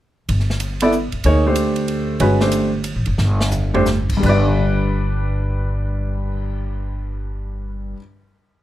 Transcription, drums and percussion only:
0.29 ride medium
0.40 snare soft
0.50 snare soft
0.60 hi-hat pedal soft
0.60 ride medium
0.80 ride medium
0.92 hi-hat pedal medium
1.12 ride soft
1.24 ride medium
1.55 hi-hat pedal medium
1.55 ride medium
1.76 ride soft
1.88 ride medium
2.20 ride medium
2.40 snare medium
2.51 hi-hat pedal medium
2.51 ride medium
2.84 hi-hat pedal soft
2.84 ride medium
3.06 ride soft
3.18 snare soft
3.41 snare medium
3.51 floor tom medium
3.51 hi-hat pedal medium
3.75 floor tom medium
3.86 snare soft
3.86 hi-hat pedal medium
4.10 kick medium
4.10 crash medium
4.23 kick medium
4.23 crash medium
4.47 cymbal swell soft

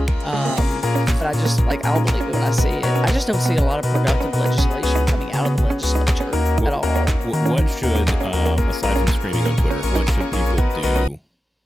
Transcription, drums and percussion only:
0.08 finger snap loud
0.08 kick loud
0.08 closed hi-hat medium
0.20 closed hi-hat soft
0.46 closed hi-hat soft
0.58 kick loud
0.58 closed hi-hat medium
0.58 crash loud
0.58 shaker medium
0.71 shaker soft
0.83 open hi-hat medium
0.83 shaker medium
0.95 shaker medium
1.08 kick loud
1.08 snare medium
1.08 clap loud
1.08 clap medium
1.08 closed hi-hat medium
1.08 shaker medium
1.21 shaker soft
1.33 open hi-hat medium
1.33 shaker medium
1.46 shaker medium
1.58 kick loud
1.58 closed hi-hat medium
1.58 shaker medium
1.71 shaker medium
1.83 open hi-hat medium
1.83 shaker medium
1.96 shaker medium
2.08 kick loud
2.08 snare medium
2.08 clap loud
2.08 clap medium
2.08 closed hi-hat medium
2.08 shaker medium
2.21 shaker medium
2.33 open hi-hat medium
2.33 shaker soft
2.46 shaker medium
2.58 kick loud
2.58 closed hi-hat medium
2.58 shaker medium
2.71 shaker medium
2.83 open hi-hat medium
2.83 shaker medium
2.95 shaker medium
3.08 kick loud
3.08 snare loud
3.08 clap medium
3.08 clap loud
3.08 closed hi-hat medium
3.08 shaker medium
3.21 shaker soft
3.33 open hi-hat medium
3.33 shaker medium
3.46 shaker medium
3.58 kick loud
3.58 closed hi-hat medium
3.58 shaker medium
3.71 shaker medium
3.83 open hi-hat medium
3.83 shaker medium
3.95 shaker medium
4.08 kick loud
4.08 snare medium
4.08 clap loud
4.08 clap medium
4.08 closed hi-hat medium
4.08 shaker medium
4.21 shaker medium
4.33 open hi-hat medium
4.33 shaker soft
4.46 shaker medium
4.58 kick loud
4.58 closed hi-hat medium
4.58 shaker medium
4.71 shaker medium
4.83 open hi-hat medium
4.83 shaker medium
4.95 shaker medium
5.08 kick loud
5.08 snare loud
5.08 clap loud
5.08 clap medium
5.08 closed hi-hat medium
5.08 shaker medium
5.21 shaker soft
5.33 open hi-hat medium
5.33 shaker medium
5.46 shaker medium
5.58 kick loud
5.58 closed hi-hat medium
5.58 shaker medium
5.71 shaker soft
5.83 open hi-hat medium
5.83 shaker medium
5.95 shaker medium
6.08 kick loud
6.08 snare medium
6.08 clap loud
6.08 clap medium
6.08 closed hi-hat medium
6.08 shaker medium
6.20 shaker soft
6.33 open hi-hat medium
6.33 shaker soft
6.46 shaker medium
6.58 kick loud
6.58 closed hi-hat medium
6.58 shaker medium
6.70 shaker medium
6.83 open hi-hat medium
6.83 shaker medium
6.95 shaker medium
7.08 kick loud
7.08 snare medium
7.08 clap medium
7.08 clap loud
7.08 closed hi-hat medium
7.08 shaker medium
7.21 shaker soft
7.33 open hi-hat medium
7.33 shaker medium
7.46 shaker medium
7.58 kick loud
7.58 closed hi-hat medium
7.58 shaker medium
7.71 shaker medium
7.83 open hi-hat medium
7.83 shaker medium
7.95 shaker medium
8.08 kick loud
8.08 snare medium
8.08 clap loud
8.08 clap medium
8.08 closed hi-hat medium
8.08 shaker medium
8.20 shaker medium
8.33 open hi-hat medium
8.33 shaker soft
8.45 shaker medium
8.58 kick loud
8.58 closed hi-hat medium
8.58 shaker medium
8.70 shaker medium
8.83 open hi-hat medium
8.83 shaker medium
8.95 shaker medium
9.08 kick loud
9.08 snare loud
9.08 clap loud
9.08 clap medium
9.08 closed hi-hat medium
9.08 shaker medium
9.21 shaker soft
9.33 open hi-hat medium
9.33 shaker medium
9.45 shaker medium
9.58 kick loud
9.58 closed hi-hat medium
9.58 shaker medium
9.71 shaker soft
9.83 open hi-hat medium
9.83 shaker medium
9.95 shaker medium
10.08 kick loud
10.08 snare medium
10.08 clap loud
10.08 clap medium
10.08 closed hi-hat medium
10.08 shaker medium
10.21 shaker medium
10.33 open hi-hat medium
10.33 shaker soft
10.46 shaker medium
10.58 kick loud
10.58 closed hi-hat medium
10.58 shaker medium
10.70 shaker medium
10.83 open hi-hat medium
10.83 shaker medium
10.96 shaker medium

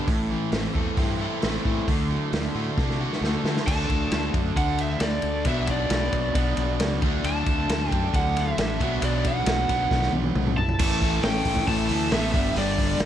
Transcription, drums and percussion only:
0.07 kick loud
0.07 open hi-hat soft
0.52 snare loud
0.52 open hi-hat soft
0.75 kick medium
0.97 kick loud
0.97 open hi-hat soft
1.42 snare loud
1.42 open hi-hat soft
1.65 kick medium
1.88 kick loud
1.88 open hi-hat soft
2.33 snare loud
2.33 open hi-hat soft
2.78 kick loud
2.78 snare medium
2.91 snare soft
3.13 snare medium
3.24 snare medium
3.45 snare medium
3.57 snare medium
3.67 kick loud
3.67 crash loud
3.90 kick medium
3.90 ride medium
4.12 snare loud
4.12 ride medium
4.34 kick medium
4.34 ride medium
4.56 kick medium
4.56 ride medium
4.78 ride medium
5.00 snare loud
5.00 ride medium
5.22 ride medium
5.45 kick loud
5.45 ride medium
5.67 kick medium
5.67 ride medium
5.90 snare loud
5.90 ride medium
6.13 kick medium
6.13 ride medium
6.35 kick medium
6.35 ride medium
6.57 ride medium
6.80 snare loud
6.80 ride medium
7.02 kick loud
7.02 ride medium
7.24 ride medium
7.46 kick medium
7.46 ride medium
7.69 snare loud
7.69 ride medium
7.92 kick medium
7.92 ride medium
8.14 kick medium
8.14 ride medium
8.37 snare soft
8.37 ride medium
8.58 snare loud
8.58 ride medium
8.80 kick medium
8.80 ride medium
9.02 ride medium
9.25 kick medium
9.25 ride medium
9.46 snare loud
9.46 ride loud
9.69 kick medium
9.69 ride medium
9.91 kick medium
9.91 snare medium
10.02 snare medium
10.12 high tom medium
10.24 high tom medium
10.35 mid tom medium
10.47 mid tom medium
10.58 floor tom medium
10.69 floor tom medium
10.79 kick loud
10.79 crash loud
11.02 kick medium
11.02 open hi-hat medium
11.23 snare loud
11.23 open hi-hat medium
11.45 kick medium
11.45 snare soft
11.45 open hi-hat medium
11.57 kick medium
11.57 snare soft
11.67 kick loud
11.67 open hi-hat medium
11.89 open hi-hat medium
12.11 snare loud
12.11 open hi-hat medium
12.34 kick loud
12.34 open hi-hat medium
12.56 open hi-hat medium
12.78 kick medium
12.78 open hi-hat medium
13.00 snare loud
13.00 open hi-hat medium

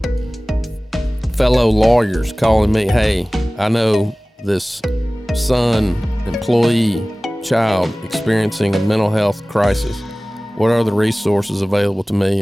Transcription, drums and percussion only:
0.04 kick loud
0.04 closed hi-hat medium
0.34 closed hi-hat soft
0.49 kick medium
0.64 closed hi-hat medium
0.94 kick loud
0.94 cross-stick medium
0.94 snare loud
0.94 closed hi-hat medium
1.23 kick medium
1.23 closed hi-hat medium
1.54 closed hi-hat soft
1.84 cross-stick medium
1.84 snare loud
1.84 closed hi-hat medium
2.14 closed hi-hat medium
2.44 kick loud
2.44 closed hi-hat medium
2.74 closed hi-hat medium
2.89 kick medium
3.04 snare medium
3.04 closed hi-hat medium
3.34 cross-stick medium
3.34 snare loud
3.34 closed hi-hat medium
4.84 kick loud
5.29 kick loud
5.74 kick medium
5.74 cross-stick medium
5.74 snare loud
6.04 kick medium
6.64 cross-stick medium
6.64 snare loud
7.84 snare medium
8.14 cross-stick medium
8.14 snare loud
8.74 cross-stick medium
8.74 snare medium
9.64 kick loud
9.64 crash medium

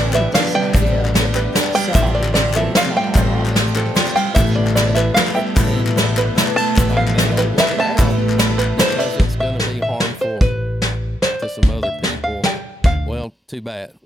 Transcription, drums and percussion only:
0.13 clap loud
0.13 shaker soft
0.35 snare medium
0.35 ride medium
0.35 shaker medium
0.43 clap medium
0.63 clap soft
0.74 kick loud
0.74 clap medium
0.74 ride medium
0.74 shaker medium
0.86 shaker soft
1.05 clap medium
1.15 snare medium
1.15 clap soft
1.15 ride medium
1.15 shaker medium
1.35 clap loud
1.35 shaker soft
1.55 snare loud
1.55 ride medium
1.55 shaker medium
1.64 clap medium
1.75 ride medium
1.85 clap soft
1.94 kick loud
1.94 clap loud
1.94 ride medium
1.94 shaker loud
2.06 shaker soft
2.23 clap medium
2.34 snare medium
2.34 clap soft
2.34 ride medium
2.34 shaker medium
2.54 clap loud
2.54 shaker soft
2.75 snare loud
2.75 ride medium
2.75 shaker medium
2.84 clap medium
3.05 clap soft
3.15 kick loud
3.15 clap loud
3.15 ride medium
3.15 shaker loud
3.26 clap soft
3.46 clap medium
3.46 shaker soft
3.56 snare medium
3.56 clap soft
3.56 ride medium
3.56 shaker medium
3.68 shaker soft
3.76 clap loud
3.87 clap soft
3.96 snare medium
3.96 clap soft
3.96 ride medium
3.96 shaker medium
4.06 clap medium
4.06 shaker soft
4.16 clap soft
4.16 ride medium
4.36 kick loud
4.36 clap loud
4.36 ride medium
4.36 shaker loud
4.47 shaker soft
4.67 clap medium
4.77 snare medium
4.77 clap soft
4.77 ride medium
4.77 shaker medium
4.97 clap loud
4.97 shaker soft
5.16 snare loud
5.16 ride medium
5.16 shaker medium
5.27 clap medium
5.48 clap soft
5.57 kick loud
5.57 clap loud
5.57 ride medium
5.57 shaker medium
5.67 shaker soft
5.87 clap medium
5.97 snare medium
5.97 clap soft
5.97 ride medium
5.97 shaker medium
6.17 clap loud
6.17 shaker soft
6.38 snare medium
6.38 ride medium
6.38 shaker medium
6.47 clap medium
6.57 ride medium
6.67 clap soft
6.77 kick loud
6.77 clap medium
6.77 ride medium
6.77 shaker loud
6.89 shaker soft
7.08 clap medium
7.18 snare medium
7.18 clap soft
7.18 ride medium
7.18 shaker medium
7.38 clap medium
7.38 shaker soft
7.58 snare loud
7.58 ride medium
7.58 shaker medium
7.68 clap medium
7.89 clap soft
7.98 kick loud
7.98 clap loud
7.98 ride medium
7.98 shaker loud
8.10 shaker soft
8.19 clap soft
8.29 clap medium
8.39 snare medium
8.39 ride medium
8.39 shaker medium
8.50 clap soft
8.60 clap medium
8.79 snare loud
8.79 ride medium
8.79 shaker medium
8.89 clap medium
9.00 clap soft
9.00 ride medium
9.00 shaker soft
9.20 kick medium
9.20 closed hi-hat medium
9.59 snare medium
9.59 closed hi-hat medium
10.00 snare medium
10.00 closed hi-hat medium
10.41 kick medium
10.41 closed hi-hat medium
10.82 snare medium
10.82 closed hi-hat soft
11.22 snare medium
11.22 closed hi-hat medium
11.63 kick medium
11.63 closed hi-hat soft
12.04 snare medium
12.04 closed hi-hat medium
12.44 snare medium
12.44 closed hi-hat medium
12.84 kick loud
12.84 closed hi-hat medium

